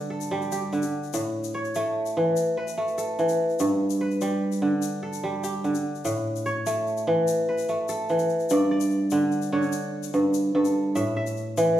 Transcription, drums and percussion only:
0.21 shaker
0.42 shaker
0.52 shaker
0.72 shaker
0.82 shaker
1.03 shaker
1.13 shaker
1.44 shaker
1.65 shaker
1.75 shaker
2.06 shaker
2.36 shaker
2.68 shaker
2.88 shaker
2.98 shaker
3.19 shaker
3.29 shaker
3.49 shaker
3.59 shaker
3.90 shaker
4.11 shaker
4.21 shaker
4.52 shaker
4.82 shaker
5.13 shaker
5.44 shaker
5.64 shaker
5.75 shaker
5.95 shaker
6.05 shaker
6.16 shaker
6.36 shaker
6.46 shaker
6.66 shaker
6.87 shaker
6.97 shaker
7.27 shaker
7.58 shaker
7.68 shaker
7.88 shaker
8.09 shaker
8.19 shaker
8.29 shaker
8.40 shaker
8.50 shaker
8.80 shaker
8.91 shaker
9.11 shaker
9.32 shaker
9.42 shaker
9.62 shaker
9.72 shaker
10.03 shaker
10.13 shaker
10.34 shaker
10.65 shaker
10.96 shaker
11.27 shaker
11.37 shaker
11.57 shaker

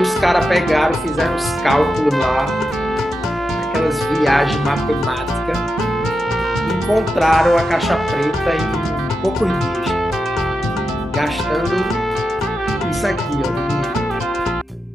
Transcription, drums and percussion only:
0.04 closed hi-hat, shekere
0.15 kick, cross-stick, closed hi-hat, muted conga, low agogo, shekere
0.41 closed hi-hat, muted conga, high conga, shekere
0.56 cross-stick, closed hi-hat, low agogo
0.67 kick, closed hi-hat, high conga, shekere
0.93 cross-stick, closed hi-hat, muted conga, low agogo, shekere
1.07 kick, closed hi-hat
1.19 kick, cross-stick, closed hi-hat, muted conga, low agogo, shekere
1.46 closed hi-hat, shekere
1.59 closed hi-hat
1.70 kick, cross-stick, closed hi-hat, high conga, low conga, low agogo, shekere
1.96 closed hi-hat, shekere
2.10 closed hi-hat, shekere
2.21 kick, cross-stick, closed hi-hat, muted conga, low agogo, shekere
2.48 closed hi-hat, muted conga, high conga
2.60 cross-stick, closed hi-hat, low agogo
2.73 kick, closed hi-hat, high conga, shekere
2.99 cross-stick, closed hi-hat, muted conga, low agogo, shekere
3.12 kick, closed hi-hat
3.24 kick, cross-stick, closed hi-hat, muted conga, low agogo, shekere
3.49 closed hi-hat, shekere
3.63 closed hi-hat
3.75 kick, cross-stick, closed hi-hat, high conga, low agogo, shekere
4.01 closed hi-hat, shekere
4.15 closed hi-hat, shekere
4.25 kick, cross-stick, closed hi-hat, muted conga, low agogo, shekere
4.50 closed hi-hat, muted conga, high conga, shekere
4.65 cross-stick, closed hi-hat, low agogo
4.76 kick, closed hi-hat, high conga, shekere
5.01 cross-stick, closed hi-hat, muted conga, low agogo, shekere
5.17 kick, closed hi-hat
5.27 kick, cross-stick, closed hi-hat, muted conga, low agogo, shekere
5.54 closed hi-hat, shekere
5.68 closed hi-hat, shekere
5.78 kick, cross-stick, closed hi-hat, high conga, low conga, low agogo, shekere
6.03 closed hi-hat, low conga, shekere
6.19 closed hi-hat, shekere
6.29 kick, cross-stick, closed hi-hat, muted conga, low agogo, shekere
6.55 closed hi-hat, muted conga, high conga, shekere
6.70 cross-stick, closed hi-hat, low agogo
6.80 kick, closed hi-hat, high conga, shekere
7.06 cross-stick, closed hi-hat, muted conga, low agogo, shekere
7.21 kick, closed hi-hat, shekere
7.32 kick, cross-stick, closed hi-hat, crash, muted conga, low agogo, shekere
7.58 closed hi-hat, shekere
7.71 closed hi-hat
7.83 kick, cross-stick, closed hi-hat, high conga, low agogo, shekere
8.08 closed hi-hat, shekere
8.23 closed hi-hat, shekere
8.34 kick, cross-stick, closed hi-hat, muted conga, low agogo, shekere
8.59 closed hi-hat, muted conga, high conga, shekere
8.74 cross-stick, closed hi-hat, low agogo
8.85 kick, closed hi-hat, high conga, shekere
9.10 cross-stick, closed hi-hat, muted conga, low agogo, shekere
9.24 kick, closed hi-hat
9.35 kick, cross-stick, closed hi-hat, muted conga, low agogo, shekere
9.61 closed hi-hat, shekere
9.75 closed hi-hat
9.86 kick, cross-stick, closed hi-hat, high conga, low conga, low agogo, shekere
10.12 closed hi-hat, shekere
10.26 closed hi-hat, shekere
10.37 kick, cross-stick, closed hi-hat, muted conga, low agogo, shekere
10.63 closed hi-hat, muted conga, high conga, shekere
10.77 cross-stick, closed hi-hat, low agogo
10.88 kick, closed hi-hat, high conga, shekere
11.14 cross-stick, closed hi-hat, muted conga, low agogo, shekere
11.27 kick, closed hi-hat
11.38 kick, cross-stick, closed hi-hat, muted conga, low agogo, shekere
11.65 closed hi-hat, shekere
11.78 closed hi-hat
11.90 kick, cross-stick, closed hi-hat, high conga, low agogo, shekere
12.17 closed hi-hat, shekere
12.30 closed hi-hat, shekere
12.41 kick, cross-stick, closed hi-hat, muted conga, low agogo, shekere
12.68 closed hi-hat, muted conga, high conga, shekere
12.81 cross-stick, closed hi-hat, low agogo
12.93 kick, closed hi-hat, high conga, shekere
13.18 cross-stick, closed hi-hat, muted conga, low agogo, shekere
13.32 kick, closed hi-hat
13.44 kick, cross-stick, closed hi-hat, muted conga, low agogo, shekere
13.70 closed hi-hat, shekere
13.84 closed hi-hat
13.95 kick, cross-stick, closed hi-hat, high conga, low conga, low agogo, shekere
14.20 closed hi-hat, shekere
14.34 closed hi-hat, shekere
14.46 kick, cross-stick, closed hi-hat, muted conga, low agogo, shekere

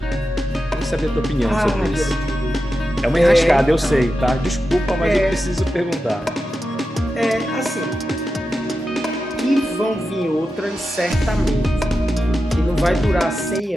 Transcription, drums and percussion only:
0.12 snare
0.37 snare
0.55 snare
0.72 snare
0.81 snare
0.99 snare
1.24 snare
1.42 snare
1.68 snare
1.85 snare
2.11 snare
2.28 snare
2.55 snare
2.72 snare
2.97 snare
3.15 snare
3.41 snare
3.50 snare
3.59 snare
3.84 snare
4.02 snare
4.28 snare
4.45 snare
4.71 snare
4.88 snare
5.15 snare
5.32 snare
5.58 kick, closed hi-hat
5.67 snare
5.92 snare, closed hi-hat
6.10 snare
6.27 snare, closed hi-hat
6.36 snare
6.53 snare, closed hi-hat
6.62 closed hi-hat
6.79 snare
6.96 kick, snare, closed hi-hat
7.23 snare
7.31 closed hi-hat
7.40 snare
7.66 snare, closed hi-hat
7.83 snare
7.92 kick, closed hi-hat
8.00 closed hi-hat
8.09 kick, snare
8.18 open hi-hat
8.27 snare
8.35 kick, closed hi-hat
8.52 snare
8.70 snare, closed hi-hat
8.96 snare
9.04 snare, closed hi-hat
9.13 snare
9.31 closed hi-hat
9.39 snare, closed hi-hat
9.56 snare
11.13 kick, closed hi-hat, crash
11.22 snare
11.47 snare, closed hi-hat
11.65 kick, snare
11.82 snare, closed hi-hat
11.91 snare
12.08 snare, closed hi-hat
12.17 closed hi-hat
12.34 snare
12.51 kick, snare, closed hi-hat
12.78 snare, open hi-hat
12.86 closed hi-hat
12.95 snare
12.97 snare
13.01 snare
13.03 kick, snare
13.06 snare
13.09 snare
13.21 snare, closed hi-hat
13.38 snare, open hi-hat
13.47 closed hi-hat
13.55 closed hi-hat

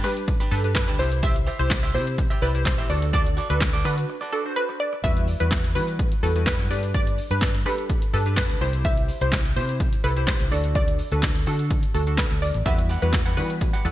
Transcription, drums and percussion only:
0.04 open hi-hat, tambourine, shaker
0.17 closed hi-hat, shaker
0.28 kick, closed hi-hat, tambourine, shaker
0.41 closed hi-hat, shaker
0.52 open hi-hat, tambourine, shaker
0.64 closed hi-hat, shaker
0.75 kick, snare, clap, closed hi-hat, tambourine, shaker
0.88 closed hi-hat, shaker
0.99 open hi-hat, tambourine, shaker
1.12 closed hi-hat, shaker
1.23 kick, closed hi-hat, tambourine, shaker
1.36 closed hi-hat, shaker
1.47 open hi-hat, tambourine, shaker
1.59 closed hi-hat, shaker
1.70 kick, snare, clap, closed hi-hat, tambourine, shaker
1.83 closed hi-hat, shaker
1.95 open hi-hat, tambourine, shaker
2.07 closed hi-hat, shaker
2.18 kick, closed hi-hat, tambourine, shaker
2.31 closed hi-hat, shaker
2.42 open hi-hat, tambourine, shaker
2.55 closed hi-hat, shaker
2.65 kick, snare, clap, closed hi-hat, tambourine, shaker
2.78 closed hi-hat, shaker
2.89 open hi-hat, tambourine, shaker
3.02 closed hi-hat, shaker
3.13 kick, closed hi-hat, tambourine, shaker
3.26 closed hi-hat, shaker
3.37 open hi-hat, tambourine, shaker
3.50 closed hi-hat, shaker
3.60 kick, snare, clap, closed hi-hat, tambourine, shaker
3.74 closed hi-hat, shaker
3.85 open hi-hat, shaker
3.98 closed hi-hat, shaker
5.04 kick, closed hi-hat, tambourine, shaker
5.17 closed hi-hat, shaker
5.28 open hi-hat, tambourine, shaker
5.40 closed hi-hat, shaker
5.51 kick, snare, clap, closed hi-hat, tambourine, shaker
5.64 closed hi-hat, shaker
5.75 open hi-hat, tambourine, shaker
5.88 closed hi-hat, shaker
5.99 kick, closed hi-hat, shaker
6.12 closed hi-hat, shaker
6.23 open hi-hat, tambourine, shaker
6.36 closed hi-hat, shaker
6.46 kick, snare, clap, closed hi-hat, tambourine, shaker
6.59 closed hi-hat, shaker
6.71 open hi-hat, tambourine, shaker
6.83 closed hi-hat, shaker
6.94 kick, closed hi-hat, tambourine, shaker
7.07 closed hi-hat, shaker
7.18 open hi-hat, tambourine, shaker
7.31 closed hi-hat, shaker
7.41 kick, snare, clap, closed hi-hat, tambourine, shaker
7.55 closed hi-hat, shaker
7.66 open hi-hat, shaker
7.78 closed hi-hat, shaker
7.90 kick, closed hi-hat, shaker
8.02 closed hi-hat, shaker
8.14 open hi-hat, tambourine, shaker
8.26 closed hi-hat, shaker
8.36 kick, snare, clap, closed hi-hat, tambourine, shaker
8.50 closed hi-hat, shaker
8.61 open hi-hat, tambourine, shaker
8.73 closed hi-hat, shaker
8.85 kick, closed hi-hat, tambourine, shaker
8.97 closed hi-hat, shaker
9.09 open hi-hat, tambourine, shaker
9.21 closed hi-hat, shaker
9.32 kick, snare, clap, closed hi-hat, tambourine, shaker
9.45 closed hi-hat, shaker
9.56 open hi-hat, shaker
9.69 closed hi-hat, shaker
9.80 kick, closed hi-hat, tambourine, shaker
9.93 closed hi-hat, shaker
10.04 open hi-hat, tambourine, shaker
10.17 closed hi-hat, shaker
10.27 kick, snare, clap, closed hi-hat, tambourine, shaker
10.40 closed hi-hat, shaker
10.51 open hi-hat, tambourine, shaker
10.64 closed hi-hat, shaker
10.75 kick, closed hi-hat, tambourine, shaker
10.88 closed hi-hat, shaker
10.99 open hi-hat, tambourine, shaker
11.12 closed hi-hat, shaker
11.22 kick, snare, clap, closed hi-hat, tambourine, shaker
11.36 closed hi-hat, shaker
11.47 open hi-hat, tambourine, shaker
11.59 closed hi-hat, shaker
11.71 kick, closed hi-hat, tambourine, shaker
11.83 closed hi-hat, shaker
11.95 open hi-hat, tambourine, shaker
12.07 closed hi-hat, shaker
12.17 kick, snare, clap, closed hi-hat, tambourine, shaker
12.31 closed hi-hat, shaker
12.42 open hi-hat, tambourine, shaker
12.54 closed hi-hat, shaker
12.66 kick, closed hi-hat, tambourine, shaker
12.79 closed hi-hat, shaker
12.90 open hi-hat, tambourine, shaker
13.02 closed hi-hat, shaker
13.13 kick, snare, clap, closed hi-hat, tambourine, shaker
13.26 closed hi-hat, shaker
13.37 open hi-hat, tambourine, shaker
13.50 closed hi-hat, shaker
13.61 kick, closed hi-hat, tambourine, shaker
13.74 closed hi-hat, shaker
13.85 open hi-hat, tambourine, shaker

